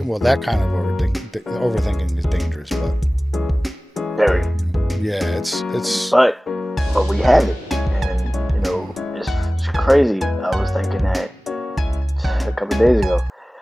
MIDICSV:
0, 0, Header, 1, 6, 480
1, 0, Start_track
1, 0, Tempo, 625000
1, 1362, Time_signature, 4, 2, 24, 8
1, 10214, End_track
2, 0, Start_track
2, 0, Title_t, "Synth pluck"
2, 0, Program_c, 0, 84
2, 5202, Note_on_c, 0, 80, 105
2, 5277, Note_off_c, 0, 80, 0
2, 5562, Note_on_c, 0, 78, 78
2, 5637, Note_off_c, 0, 78, 0
2, 5919, Note_on_c, 0, 80, 91
2, 5995, Note_off_c, 0, 80, 0
2, 6161, Note_on_c, 0, 80, 95
2, 6500, Note_off_c, 0, 80, 0
2, 7123, Note_on_c, 0, 78, 102
2, 7198, Note_off_c, 0, 78, 0
2, 7484, Note_on_c, 0, 80, 82
2, 7558, Note_off_c, 0, 80, 0
2, 7844, Note_on_c, 0, 80, 78
2, 7918, Note_off_c, 0, 80, 0
2, 8083, Note_on_c, 0, 78, 108
2, 8421, Note_off_c, 0, 78, 0
2, 9044, Note_on_c, 0, 80, 98
2, 9118, Note_off_c, 0, 80, 0
2, 9404, Note_on_c, 0, 78, 77
2, 9478, Note_off_c, 0, 78, 0
2, 9766, Note_on_c, 0, 80, 79
2, 9839, Note_off_c, 0, 80, 0
2, 10003, Note_on_c, 0, 80, 111
2, 10214, Note_off_c, 0, 80, 0
2, 10214, End_track
3, 0, Start_track
3, 0, Title_t, "Grand piano"
3, 0, Program_c, 1, 0
3, 159, Note_on_c, 1, 52, 79
3, 160, Note_on_c, 1, 56, 68
3, 162, Note_on_c, 1, 59, 72
3, 164, Note_on_c, 1, 68, 86
3, 300, Note_off_c, 1, 52, 0
3, 301, Note_off_c, 1, 56, 0
3, 302, Note_off_c, 1, 59, 0
3, 302, Note_off_c, 1, 68, 0
3, 399, Note_on_c, 1, 54, 92
3, 399, Note_on_c, 1, 58, 85
3, 402, Note_on_c, 1, 61, 89
3, 403, Note_on_c, 1, 70, 99
3, 622, Note_off_c, 1, 54, 0
3, 622, Note_off_c, 1, 58, 0
3, 623, Note_off_c, 1, 61, 0
3, 624, Note_off_c, 1, 70, 0
3, 639, Note_on_c, 1, 54, 76
3, 640, Note_on_c, 1, 58, 68
3, 642, Note_on_c, 1, 61, 65
3, 643, Note_on_c, 1, 70, 86
3, 780, Note_off_c, 1, 54, 0
3, 781, Note_off_c, 1, 58, 0
3, 782, Note_off_c, 1, 61, 0
3, 782, Note_off_c, 1, 70, 0
3, 1120, Note_on_c, 1, 54, 75
3, 1121, Note_on_c, 1, 58, 68
3, 1122, Note_on_c, 1, 61, 72
3, 1125, Note_on_c, 1, 70, 87
3, 1342, Note_off_c, 1, 54, 0
3, 1342, Note_off_c, 1, 58, 0
3, 1343, Note_off_c, 1, 61, 0
3, 1344, Note_off_c, 1, 70, 0
3, 1358, Note_on_c, 1, 52, 93
3, 1361, Note_on_c, 1, 56, 83
3, 1362, Note_on_c, 1, 61, 87
3, 1363, Note_on_c, 1, 68, 101
3, 1500, Note_off_c, 1, 52, 0
3, 1501, Note_off_c, 1, 56, 0
3, 1501, Note_off_c, 1, 61, 0
3, 1502, Note_off_c, 1, 68, 0
3, 1720, Note_on_c, 1, 52, 76
3, 1722, Note_on_c, 1, 56, 70
3, 1724, Note_on_c, 1, 61, 68
3, 1725, Note_on_c, 1, 68, 83
3, 1861, Note_off_c, 1, 52, 0
3, 1861, Note_off_c, 1, 56, 0
3, 1862, Note_off_c, 1, 61, 0
3, 1863, Note_off_c, 1, 68, 0
3, 2079, Note_on_c, 1, 52, 76
3, 2082, Note_on_c, 1, 56, 74
3, 2083, Note_on_c, 1, 61, 70
3, 2085, Note_on_c, 1, 68, 89
3, 2220, Note_off_c, 1, 52, 0
3, 2221, Note_off_c, 1, 56, 0
3, 2222, Note_off_c, 1, 61, 0
3, 2223, Note_off_c, 1, 68, 0
3, 2560, Note_on_c, 1, 52, 77
3, 2561, Note_on_c, 1, 56, 66
3, 2563, Note_on_c, 1, 61, 68
3, 2564, Note_on_c, 1, 68, 85
3, 2700, Note_off_c, 1, 52, 0
3, 2701, Note_off_c, 1, 56, 0
3, 2702, Note_off_c, 1, 61, 0
3, 2703, Note_off_c, 1, 68, 0
3, 3041, Note_on_c, 1, 52, 79
3, 3042, Note_on_c, 1, 56, 73
3, 3044, Note_on_c, 1, 61, 71
3, 3044, Note_on_c, 1, 68, 83
3, 3181, Note_off_c, 1, 52, 0
3, 3181, Note_off_c, 1, 56, 0
3, 3182, Note_off_c, 1, 61, 0
3, 3183, Note_off_c, 1, 68, 0
3, 3282, Note_on_c, 1, 52, 96
3, 3283, Note_on_c, 1, 56, 88
3, 3284, Note_on_c, 1, 59, 84
3, 3286, Note_on_c, 1, 68, 106
3, 3421, Note_off_c, 1, 52, 0
3, 3422, Note_off_c, 1, 56, 0
3, 3423, Note_off_c, 1, 59, 0
3, 3424, Note_off_c, 1, 68, 0
3, 3641, Note_on_c, 1, 52, 77
3, 3643, Note_on_c, 1, 56, 69
3, 3644, Note_on_c, 1, 59, 71
3, 3646, Note_on_c, 1, 68, 84
3, 3781, Note_off_c, 1, 52, 0
3, 3782, Note_off_c, 1, 56, 0
3, 3782, Note_off_c, 1, 59, 0
3, 3784, Note_off_c, 1, 68, 0
3, 4000, Note_on_c, 1, 52, 78
3, 4001, Note_on_c, 1, 56, 74
3, 4003, Note_on_c, 1, 59, 72
3, 4004, Note_on_c, 1, 68, 85
3, 4141, Note_off_c, 1, 52, 0
3, 4141, Note_off_c, 1, 56, 0
3, 4142, Note_off_c, 1, 59, 0
3, 4143, Note_off_c, 1, 68, 0
3, 4239, Note_on_c, 1, 54, 96
3, 4241, Note_on_c, 1, 58, 88
3, 4243, Note_on_c, 1, 61, 88
3, 4244, Note_on_c, 1, 70, 103
3, 4462, Note_off_c, 1, 54, 0
3, 4462, Note_off_c, 1, 58, 0
3, 4463, Note_off_c, 1, 61, 0
3, 4464, Note_off_c, 1, 70, 0
3, 4481, Note_on_c, 1, 54, 73
3, 4483, Note_on_c, 1, 58, 70
3, 4484, Note_on_c, 1, 61, 67
3, 4485, Note_on_c, 1, 70, 81
3, 4621, Note_off_c, 1, 54, 0
3, 4622, Note_off_c, 1, 58, 0
3, 4623, Note_off_c, 1, 61, 0
3, 4623, Note_off_c, 1, 70, 0
3, 4961, Note_on_c, 1, 54, 79
3, 4963, Note_on_c, 1, 58, 69
3, 4965, Note_on_c, 1, 61, 73
3, 4966, Note_on_c, 1, 70, 83
3, 5183, Note_off_c, 1, 54, 0
3, 5184, Note_off_c, 1, 58, 0
3, 5184, Note_off_c, 1, 61, 0
3, 5185, Note_off_c, 1, 70, 0
3, 5201, Note_on_c, 1, 56, 93
3, 5203, Note_on_c, 1, 61, 87
3, 5205, Note_on_c, 1, 64, 84
3, 5206, Note_on_c, 1, 73, 103
3, 5341, Note_off_c, 1, 56, 0
3, 5342, Note_off_c, 1, 61, 0
3, 5343, Note_off_c, 1, 64, 0
3, 5344, Note_off_c, 1, 73, 0
3, 5560, Note_on_c, 1, 56, 76
3, 5562, Note_on_c, 1, 61, 71
3, 5562, Note_on_c, 1, 64, 73
3, 5564, Note_on_c, 1, 73, 86
3, 5701, Note_off_c, 1, 56, 0
3, 5702, Note_off_c, 1, 61, 0
3, 5702, Note_off_c, 1, 64, 0
3, 5703, Note_off_c, 1, 73, 0
3, 5921, Note_on_c, 1, 56, 79
3, 5923, Note_on_c, 1, 61, 72
3, 5925, Note_on_c, 1, 64, 70
3, 5926, Note_on_c, 1, 73, 87
3, 6061, Note_off_c, 1, 56, 0
3, 6062, Note_off_c, 1, 61, 0
3, 6063, Note_off_c, 1, 64, 0
3, 6064, Note_off_c, 1, 73, 0
3, 6401, Note_on_c, 1, 56, 77
3, 6403, Note_on_c, 1, 61, 70
3, 6404, Note_on_c, 1, 64, 69
3, 6405, Note_on_c, 1, 73, 85
3, 6541, Note_off_c, 1, 56, 0
3, 6542, Note_off_c, 1, 61, 0
3, 6543, Note_off_c, 1, 64, 0
3, 6543, Note_off_c, 1, 73, 0
3, 6882, Note_on_c, 1, 56, 75
3, 6883, Note_on_c, 1, 61, 73
3, 6884, Note_on_c, 1, 64, 70
3, 6885, Note_on_c, 1, 73, 84
3, 7021, Note_off_c, 1, 56, 0
3, 7022, Note_off_c, 1, 61, 0
3, 7023, Note_off_c, 1, 64, 0
3, 7023, Note_off_c, 1, 73, 0
3, 7118, Note_on_c, 1, 56, 92
3, 7120, Note_on_c, 1, 59, 84
3, 7121, Note_on_c, 1, 64, 85
3, 7122, Note_on_c, 1, 71, 105
3, 7260, Note_off_c, 1, 56, 0
3, 7261, Note_off_c, 1, 59, 0
3, 7261, Note_off_c, 1, 64, 0
3, 7262, Note_off_c, 1, 71, 0
3, 7479, Note_on_c, 1, 56, 77
3, 7481, Note_on_c, 1, 59, 71
3, 7483, Note_on_c, 1, 64, 72
3, 7484, Note_on_c, 1, 71, 83
3, 7620, Note_off_c, 1, 56, 0
3, 7621, Note_off_c, 1, 59, 0
3, 7622, Note_off_c, 1, 64, 0
3, 7623, Note_off_c, 1, 71, 0
3, 7840, Note_on_c, 1, 56, 79
3, 7842, Note_on_c, 1, 59, 74
3, 7843, Note_on_c, 1, 64, 72
3, 7845, Note_on_c, 1, 71, 87
3, 7981, Note_off_c, 1, 56, 0
3, 7982, Note_off_c, 1, 59, 0
3, 7982, Note_off_c, 1, 64, 0
3, 7983, Note_off_c, 1, 71, 0
3, 8079, Note_on_c, 1, 58, 97
3, 8082, Note_on_c, 1, 61, 89
3, 8083, Note_on_c, 1, 66, 83
3, 8084, Note_on_c, 1, 73, 107
3, 8302, Note_off_c, 1, 58, 0
3, 8303, Note_off_c, 1, 61, 0
3, 8304, Note_off_c, 1, 66, 0
3, 8304, Note_off_c, 1, 73, 0
3, 8319, Note_on_c, 1, 58, 76
3, 8321, Note_on_c, 1, 61, 68
3, 8322, Note_on_c, 1, 66, 69
3, 8324, Note_on_c, 1, 73, 86
3, 8460, Note_off_c, 1, 58, 0
3, 8461, Note_off_c, 1, 61, 0
3, 8462, Note_off_c, 1, 66, 0
3, 8463, Note_off_c, 1, 73, 0
3, 8801, Note_on_c, 1, 58, 77
3, 8804, Note_on_c, 1, 61, 72
3, 8804, Note_on_c, 1, 66, 75
3, 8806, Note_on_c, 1, 73, 84
3, 9023, Note_off_c, 1, 58, 0
3, 9024, Note_off_c, 1, 61, 0
3, 9024, Note_off_c, 1, 66, 0
3, 9025, Note_off_c, 1, 73, 0
3, 9041, Note_on_c, 1, 56, 94
3, 9043, Note_on_c, 1, 61, 86
3, 9044, Note_on_c, 1, 64, 89
3, 9046, Note_on_c, 1, 73, 109
3, 9181, Note_off_c, 1, 56, 0
3, 9182, Note_off_c, 1, 61, 0
3, 9182, Note_off_c, 1, 64, 0
3, 9183, Note_off_c, 1, 73, 0
3, 9400, Note_on_c, 1, 56, 77
3, 9401, Note_on_c, 1, 61, 69
3, 9402, Note_on_c, 1, 64, 69
3, 9404, Note_on_c, 1, 73, 84
3, 9540, Note_off_c, 1, 56, 0
3, 9541, Note_off_c, 1, 61, 0
3, 9542, Note_off_c, 1, 64, 0
3, 9543, Note_off_c, 1, 73, 0
3, 9759, Note_on_c, 1, 56, 78
3, 9761, Note_on_c, 1, 61, 74
3, 9762, Note_on_c, 1, 64, 74
3, 9764, Note_on_c, 1, 73, 87
3, 9900, Note_off_c, 1, 56, 0
3, 9901, Note_off_c, 1, 61, 0
3, 9901, Note_off_c, 1, 64, 0
3, 9903, Note_off_c, 1, 73, 0
3, 10214, End_track
4, 0, Start_track
4, 0, Title_t, "Sub bass"
4, 0, Program_c, 2, 38
4, 162, Note_on_c, 2, 40, 91
4, 271, Note_off_c, 2, 40, 0
4, 403, Note_on_c, 2, 42, 108
4, 732, Note_off_c, 2, 42, 0
4, 764, Note_on_c, 2, 42, 83
4, 872, Note_off_c, 2, 42, 0
4, 1363, Note_on_c, 2, 37, 113
4, 1692, Note_off_c, 2, 37, 0
4, 1723, Note_on_c, 2, 39, 92
4, 1940, Note_off_c, 2, 39, 0
4, 2083, Note_on_c, 2, 35, 91
4, 2191, Note_off_c, 2, 35, 0
4, 2323, Note_on_c, 2, 37, 100
4, 2652, Note_off_c, 2, 37, 0
4, 2685, Note_on_c, 2, 37, 89
4, 2792, Note_off_c, 2, 37, 0
4, 3283, Note_on_c, 2, 40, 109
4, 3612, Note_off_c, 2, 40, 0
4, 3643, Note_on_c, 2, 42, 94
4, 3860, Note_off_c, 2, 42, 0
4, 4003, Note_on_c, 2, 40, 91
4, 4111, Note_off_c, 2, 40, 0
4, 5203, Note_on_c, 2, 37, 109
4, 5532, Note_off_c, 2, 37, 0
4, 5562, Note_on_c, 2, 35, 99
4, 5780, Note_off_c, 2, 35, 0
4, 5923, Note_on_c, 2, 37, 95
4, 6031, Note_off_c, 2, 37, 0
4, 6163, Note_on_c, 2, 35, 100
4, 6492, Note_off_c, 2, 35, 0
4, 6524, Note_on_c, 2, 37, 91
4, 6632, Note_off_c, 2, 37, 0
4, 7123, Note_on_c, 2, 40, 115
4, 7452, Note_off_c, 2, 40, 0
4, 7483, Note_on_c, 2, 39, 92
4, 7700, Note_off_c, 2, 39, 0
4, 7843, Note_on_c, 2, 40, 101
4, 7951, Note_off_c, 2, 40, 0
4, 8083, Note_on_c, 2, 42, 115
4, 8412, Note_off_c, 2, 42, 0
4, 8444, Note_on_c, 2, 42, 89
4, 8552, Note_off_c, 2, 42, 0
4, 9043, Note_on_c, 2, 37, 111
4, 9372, Note_off_c, 2, 37, 0
4, 9402, Note_on_c, 2, 35, 97
4, 9620, Note_off_c, 2, 35, 0
4, 9764, Note_on_c, 2, 37, 96
4, 9872, Note_off_c, 2, 37, 0
4, 10004, Note_on_c, 2, 35, 100
4, 10214, Note_off_c, 2, 35, 0
4, 10214, End_track
5, 0, Start_track
5, 0, Title_t, "Downlifter"
5, 0, Program_c, 3, 103
5, 5203, Note_on_c, 3, 60, 87
5, 9043, Note_off_c, 3, 60, 0
5, 10214, End_track
6, 0, Start_track
6, 0, Title_t, "Drums"
6, 403, Note_on_c, 9, 36, 87
6, 480, Note_off_c, 9, 36, 0
6, 764, Note_on_c, 9, 36, 95
6, 841, Note_off_c, 9, 36, 0
6, 882, Note_on_c, 9, 38, 104
6, 891, Note_on_c, 9, 37, 85
6, 959, Note_off_c, 9, 38, 0
6, 968, Note_off_c, 9, 37, 0
6, 1363, Note_on_c, 9, 36, 104
6, 1364, Note_on_c, 9, 42, 69
6, 1440, Note_off_c, 9, 36, 0
6, 1441, Note_off_c, 9, 42, 0
6, 1485, Note_on_c, 9, 42, 49
6, 1561, Note_off_c, 9, 42, 0
6, 1603, Note_on_c, 9, 42, 63
6, 1680, Note_off_c, 9, 42, 0
6, 1723, Note_on_c, 9, 36, 100
6, 1799, Note_off_c, 9, 36, 0
6, 1843, Note_on_c, 9, 38, 66
6, 1844, Note_on_c, 9, 42, 88
6, 1920, Note_off_c, 9, 38, 0
6, 1920, Note_off_c, 9, 42, 0
6, 2082, Note_on_c, 9, 38, 110
6, 2083, Note_on_c, 9, 42, 76
6, 2091, Note_on_c, 9, 37, 88
6, 2159, Note_off_c, 9, 38, 0
6, 2159, Note_off_c, 9, 42, 0
6, 2168, Note_off_c, 9, 37, 0
6, 2202, Note_on_c, 9, 36, 92
6, 2278, Note_off_c, 9, 36, 0
6, 2323, Note_on_c, 9, 36, 87
6, 2324, Note_on_c, 9, 42, 78
6, 2400, Note_off_c, 9, 36, 0
6, 2401, Note_off_c, 9, 42, 0
6, 2445, Note_on_c, 9, 42, 55
6, 2522, Note_off_c, 9, 42, 0
6, 2563, Note_on_c, 9, 42, 73
6, 2640, Note_off_c, 9, 42, 0
6, 2684, Note_on_c, 9, 36, 95
6, 2761, Note_off_c, 9, 36, 0
6, 2801, Note_on_c, 9, 38, 104
6, 2802, Note_on_c, 9, 42, 71
6, 2810, Note_on_c, 9, 37, 83
6, 2878, Note_off_c, 9, 38, 0
6, 2879, Note_off_c, 9, 42, 0
6, 2887, Note_off_c, 9, 37, 0
6, 3044, Note_on_c, 9, 42, 85
6, 3121, Note_off_c, 9, 42, 0
6, 3283, Note_on_c, 9, 36, 104
6, 3284, Note_on_c, 9, 42, 69
6, 3359, Note_off_c, 9, 36, 0
6, 3360, Note_off_c, 9, 42, 0
6, 3403, Note_on_c, 9, 42, 47
6, 3480, Note_off_c, 9, 42, 0
6, 3524, Note_on_c, 9, 42, 65
6, 3600, Note_off_c, 9, 42, 0
6, 3643, Note_on_c, 9, 36, 100
6, 3719, Note_off_c, 9, 36, 0
6, 3763, Note_on_c, 9, 38, 69
6, 3763, Note_on_c, 9, 42, 89
6, 3840, Note_off_c, 9, 38, 0
6, 3840, Note_off_c, 9, 42, 0
6, 4001, Note_on_c, 9, 38, 113
6, 4001, Note_on_c, 9, 42, 78
6, 4010, Note_on_c, 9, 37, 86
6, 4077, Note_off_c, 9, 38, 0
6, 4078, Note_off_c, 9, 42, 0
6, 4086, Note_off_c, 9, 37, 0
6, 5203, Note_on_c, 9, 36, 106
6, 5203, Note_on_c, 9, 42, 68
6, 5203, Note_on_c, 9, 49, 94
6, 5280, Note_off_c, 9, 36, 0
6, 5280, Note_off_c, 9, 42, 0
6, 5280, Note_off_c, 9, 49, 0
6, 5324, Note_on_c, 9, 42, 50
6, 5400, Note_off_c, 9, 42, 0
6, 5443, Note_on_c, 9, 42, 64
6, 5520, Note_off_c, 9, 42, 0
6, 5563, Note_on_c, 9, 36, 102
6, 5640, Note_off_c, 9, 36, 0
6, 5684, Note_on_c, 9, 38, 68
6, 5685, Note_on_c, 9, 42, 91
6, 5761, Note_off_c, 9, 38, 0
6, 5761, Note_off_c, 9, 42, 0
6, 5921, Note_on_c, 9, 38, 113
6, 5922, Note_on_c, 9, 42, 74
6, 5930, Note_on_c, 9, 37, 93
6, 5998, Note_off_c, 9, 38, 0
6, 5999, Note_off_c, 9, 42, 0
6, 6007, Note_off_c, 9, 37, 0
6, 6042, Note_on_c, 9, 36, 95
6, 6119, Note_off_c, 9, 36, 0
6, 6163, Note_on_c, 9, 36, 90
6, 6164, Note_on_c, 9, 42, 76
6, 6240, Note_off_c, 9, 36, 0
6, 6241, Note_off_c, 9, 42, 0
6, 6285, Note_on_c, 9, 42, 55
6, 6362, Note_off_c, 9, 42, 0
6, 6403, Note_on_c, 9, 42, 75
6, 6480, Note_off_c, 9, 42, 0
6, 6524, Note_on_c, 9, 36, 101
6, 6601, Note_off_c, 9, 36, 0
6, 6641, Note_on_c, 9, 38, 110
6, 6642, Note_on_c, 9, 42, 72
6, 6650, Note_on_c, 9, 37, 85
6, 6718, Note_off_c, 9, 38, 0
6, 6719, Note_off_c, 9, 42, 0
6, 6727, Note_off_c, 9, 37, 0
6, 6884, Note_on_c, 9, 42, 89
6, 6960, Note_off_c, 9, 42, 0
6, 7122, Note_on_c, 9, 42, 69
6, 7123, Note_on_c, 9, 36, 108
6, 7199, Note_off_c, 9, 36, 0
6, 7199, Note_off_c, 9, 42, 0
6, 7243, Note_on_c, 9, 42, 47
6, 7320, Note_off_c, 9, 42, 0
6, 7362, Note_on_c, 9, 42, 61
6, 7439, Note_off_c, 9, 42, 0
6, 7482, Note_on_c, 9, 36, 99
6, 7559, Note_off_c, 9, 36, 0
6, 7603, Note_on_c, 9, 38, 66
6, 7603, Note_on_c, 9, 42, 89
6, 7679, Note_off_c, 9, 38, 0
6, 7680, Note_off_c, 9, 42, 0
6, 7841, Note_on_c, 9, 42, 75
6, 7918, Note_off_c, 9, 42, 0
6, 8083, Note_on_c, 9, 36, 88
6, 8083, Note_on_c, 9, 42, 77
6, 8160, Note_off_c, 9, 36, 0
6, 8160, Note_off_c, 9, 42, 0
6, 8205, Note_on_c, 9, 42, 57
6, 8282, Note_off_c, 9, 42, 0
6, 8324, Note_on_c, 9, 42, 75
6, 8401, Note_off_c, 9, 42, 0
6, 8444, Note_on_c, 9, 36, 97
6, 8521, Note_off_c, 9, 36, 0
6, 8562, Note_on_c, 9, 38, 108
6, 8562, Note_on_c, 9, 42, 71
6, 8570, Note_on_c, 9, 37, 88
6, 8638, Note_off_c, 9, 38, 0
6, 8639, Note_off_c, 9, 42, 0
6, 8647, Note_off_c, 9, 37, 0
6, 8803, Note_on_c, 9, 42, 83
6, 8880, Note_off_c, 9, 42, 0
6, 9043, Note_on_c, 9, 36, 104
6, 9043, Note_on_c, 9, 42, 66
6, 9120, Note_off_c, 9, 36, 0
6, 9120, Note_off_c, 9, 42, 0
6, 9163, Note_on_c, 9, 42, 49
6, 9240, Note_off_c, 9, 42, 0
6, 9283, Note_on_c, 9, 42, 62
6, 9359, Note_off_c, 9, 42, 0
6, 9403, Note_on_c, 9, 36, 99
6, 9479, Note_off_c, 9, 36, 0
6, 9524, Note_on_c, 9, 38, 68
6, 9524, Note_on_c, 9, 42, 90
6, 9601, Note_off_c, 9, 38, 0
6, 9601, Note_off_c, 9, 42, 0
6, 9761, Note_on_c, 9, 38, 115
6, 9762, Note_on_c, 9, 42, 75
6, 9770, Note_on_c, 9, 37, 93
6, 9838, Note_off_c, 9, 38, 0
6, 9839, Note_off_c, 9, 42, 0
6, 9847, Note_off_c, 9, 37, 0
6, 9882, Note_on_c, 9, 36, 94
6, 9958, Note_off_c, 9, 36, 0
6, 10003, Note_on_c, 9, 36, 91
6, 10004, Note_on_c, 9, 42, 76
6, 10080, Note_off_c, 9, 36, 0
6, 10081, Note_off_c, 9, 42, 0
6, 10125, Note_on_c, 9, 42, 57
6, 10202, Note_off_c, 9, 42, 0
6, 10214, End_track
0, 0, End_of_file